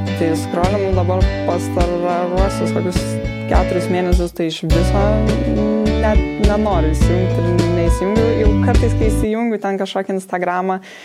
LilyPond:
<<
  \new Staff \with { instrumentName = "Twelve-string acoustic guitar" } { \time 4/4 \key a \mixolydian \tempo 4 = 104 <g, d g b d' g'>8 <g b d' g'>8 <g b d' g'>8 <g b d' g'>8 <g, d g b d' g'>8 <g b d' g'>8 <g b d' g'>8 <g b d' g'>8 | <a, e a cis' a'>8 <a cis' a'>8 <e a cis' a'>8 <a cis' a'>8 <a, e a cis' a'>8 <a cis' a'>8 r4 | <b, fis b d' fis' cis''>8 <b d' fis' cis''>8 <b d' fis' cis''>8 <b d' fis' cis''>8 <d d' fis' a'>8 <d' fis' a'>8 <d d' fis' a'>8 <d' fis' a'>8 | <a, a b e' b'>8 <b e' b'>8 <a b e' b'>8 <b e' b'>8 <g b d' b'>8 <b d' b'>8 <g b d' b'>8 <b d' b'>8 | }
  \new Staff \with { instrumentName = "Upright bass" } { \clef bass \time 4/4 \key a \mixolydian g,4 g,8 g,2 r8 | a,4 a,8 a,4. r4 | b,,2 d,8 d8 d,8 b,,8 | a,,2 g,,8 g,8 g,,8 a,,8 | }
  \new DrumStaff \with { instrumentName = "Drums" } \drummode { \time 4/4 hh4 <hh sn>4 <hh bd>4 <hh bd sn>8 sn8 | <hh bd>4 <hh sn>4 <hh bd>4 <cymc bd>4 | <cymc bd>4 <hh sn>16 sn8. hh8 bd8 <hh bd sn>4 | <hh bd>8. sn16 <hh sn>8 bd8 hh8 bd8 <hh bd sn>4 | }
>>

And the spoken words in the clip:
Tai skrolinu dabar pastaruosius kokius keturis mėnesius tai iš viso net nenoriu įsijungti ir neįsijungiu. Jau kartais, kai įsijungiu ten kažkokį Instagramą,